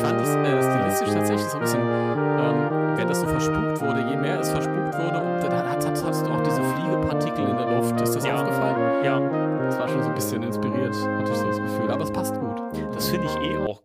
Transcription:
Already playing: A#2 G4
0.00 D#5
0.24 D3
0.51 C3 D#5
0.79 G2
1.06 G#2 G#4
1.33 C5
1.61 A#2 A#4 D5
1.89 G#4
2.15 D3 G4 A#4
2.43 F4
2.70 D#3 G4 A#4
2.98 F3
3.25 D#3 A#4 D#5
3.51 A#4
3.79 A#2 A#3 G4 F5
4.09 D3
4.37 D#3 C4 D#5
4.65 G5
4.91 D3 D4 F4 F5
5.21 F3 C5
5.48 F3 D5
5.75 D3
6.02 D#3 C4 D#4 C5
6.29 A#3
6.56 C3 C4
6.85 D#3
7.11 D3 A#3 F4 D5
7.39 G#2
7.66 A#2 D5
7.95 D#5
8.21 C#3 C#4 F4 A#4
8.29 G#4
8.36 A#4
8.48 C3
8.76 A#2 C#4 C#5
9.03 C#3 F5
9.30 D#3 C4 D#4 D#5
9.59 C3 A#4
9.87 D#3 G4 C5
10.15 G#2
10.42 G#2 G#3 C5
10.72 C#4
11.01 C4
11.29 A#3
11.57 C4
11.86 C#4
12.13 C4
12.42 A#3
12.71 D#2 G#3 C5
12.99 C#2
13.25 D#2 D#3
13.53 G3

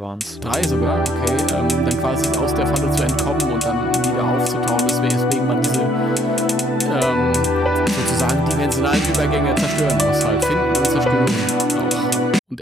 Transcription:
0.21 E2 E3 D4 E4 G4, closed hi-hat
0.43 G5
0.54 closed hi-hat
0.63 D5, closed hi-hat
1.06 closed hi-hat
1.27 closed hi-hat
1.39 closed hi-hat
1.49 closed hi-hat
1.70 closed hi-hat
1.91 D2 D3 E4 F#4, closed hi-hat
2.24 closed hi-hat
2.34 closed hi-hat
2.68 F#5
2.76 closed hi-hat
2.97 closed hi-hat
3.09 closed hi-hat
3.19 closed hi-hat
3.40 closed hi-hat
3.61 B2 B3 D4, closed hi-hat
3.94 closed hi-hat
3.98 B4
4.04 closed hi-hat
4.46 closed hi-hat
4.68 closed hi-hat
4.79 closed hi-hat
4.89 closed hi-hat
5.10 closed hi-hat
5.32 C3 A3 E4, closed hi-hat
5.64 closed hi-hat
5.74 closed hi-hat
6.09 A5
6.17 closed hi-hat
6.38 closed hi-hat
6.49 closed hi-hat
6.59 closed hi-hat
6.80 closed hi-hat
7.02 E2 E3 D4 E4 G4 B4, closed hi-hat
7.34 closed hi-hat
7.44 closed hi-hat
7.66 B4 D5
7.79 G5
7.87 snare, closed hi-hat
8.08 closed hi-hat
8.20 closed hi-hat
8.29 closed hi-hat
8.51 closed hi-hat
8.72 D2 D3 E4 F#4, closed hi-hat
8.93 snare
9.05 closed hi-hat
9.12 F#5, closed hi-hat
9.57 E5, snare, closed hi-hat
9.78 closed hi-hat
9.90 closed hi-hat
10.00 D5, closed hi-hat
10.21 closed hi-hat
10.42 B2 B3 D4 B4, closed hi-hat
10.75 closed hi-hat
10.85 closed hi-hat
11.06 B4
11.19 B4
11.27 snare, closed hi-hat
11.49 closed hi-hat
11.60 closed hi-hat
11.70 closed hi-hat
11.91 closed hi-hat
12.12 C3 A3 E4, closed hi-hat
12.34 snare

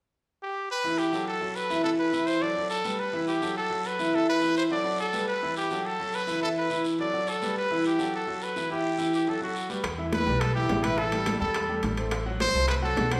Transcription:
0.43 G4
0.70 B4, long guiro
0.84 E3 E4 E5
0.98 G4, short guiro
1.13 F#3 F#4 A4, short guiro
1.27 A4, long guiro
1.41 F#3 F#4 A4
1.56 B4, short guiro
1.70 E3 E4 E5, short guiro
1.84 E3 E4 A4 E5, long guiro
1.99 B4
2.13 E3 E4 E5, short guiro
2.27 C5, short guiro
2.42 F#3 F#4 A4 D5, long guiro
2.56 F#3 F#4 A4
2.70 A4, short guiro
2.84 G3 G4 B4, short guiro
2.99 B4, long guiro
3.13 E3 E4 E5
3.28 G4, short guiro
3.42 F#3 F#4 A4, short guiro
3.56 A4, long guiro
3.70 F#3 F#4 A4
3.85 B4, short guiro
3.99 E3 E4 E5, short guiro
4.13 E3 E4 A4 E5, long guiro
4.29 B4
4.42 E3 E4 E5, short guiro
4.56 C5, short guiro
4.70 F#3 F#4 A4 D5, long guiro
4.84 F#3 F#4 A4
4.99 A4, short guiro
5.13 G3 G4 B4, short guiro
5.28 B4, long guiro
5.43 E3 E4 E5
5.56 G4, short guiro
5.71 F#3 F#4 A4, short guiro
5.85 A4, long guiro
6.00 F#3 F#4 A4
6.13 B4, short guiro
6.27 E3 E4 E5, short guiro
6.42 E3 E4 A4 E5, long guiro
6.58 B4
6.70 E3 E4 E5, short guiro
6.84 short guiro
6.99 F#3 F#4 A4 D5, long guiro
7.13 F#3 F#4 A4
7.27 A4, short guiro
7.42 G3 G4 B4, short guiro
7.56 B4, long guiro
7.71 E3 E4 E5
7.85 G4, short guiro
7.99 F#3 F#4 A4, short guiro
8.13 A4, long guiro
8.27 F#3 F#4 A4
8.42 B4, short guiro
8.56 E3 E4 E5, short guiro
8.70 E3 E4 G4 E5, long guiro
8.98 E3 E4 E5, short guiro
9.13 G4, short guiro
9.27 F#3 F#4 A4, long guiro
9.41 F#3 F#4 A4
9.56 short guiro
9.70 G3 G4 B4, short guiro
9.84 E2, high bongo, high conga, high timbale
9.98 E3 E4 E5, high conga
10.13 B4, high bongo, high conga, high timbale
10.26 B1 G3 G4 B4, high bongo, high conga
10.40 A4, high bongo, high conga, high timbale
10.55 E3 E4 G4 E5, high bongo, high conga
10.69 A1, high bongo, low bongo, high conga, high timbale, low timbale
10.84 E3 E4 B4 E5, high bongo, high timbale
10.98 E3 E4 A4 E5, high bongo, high conga
11.12 G3 G4 A4, high conga, high timbale
11.26 high bongo, high conga, high timbale
11.40 E2 G3 G4 A4, high bongo, high conga
11.54 high bongo, high conga, high timbale
11.69 G3 G4 A4, high bongo, high conga
11.83 A1, high bongo, low bongo, high conga, high timbale
11.97 A3 A4 C5, high bongo, high timbale
12.11 high bongo, high conga, high timbale
12.26 F#3 F#4 F#5, high conga
12.40 C5, high bongo, high conga, high timbale
12.54 C2 A3 A4 C5, high bongo, high conga
12.68 B4, high bongo, high conga, high timbale
12.82 F#3 F#4 A4 F#5, high bongo, high conga
12.97 B1, high bongo, low bongo, high conga, high timbale, low timbale
13.11 F#3 F#4 C5 F#5, high bongo, high conga, high timbale

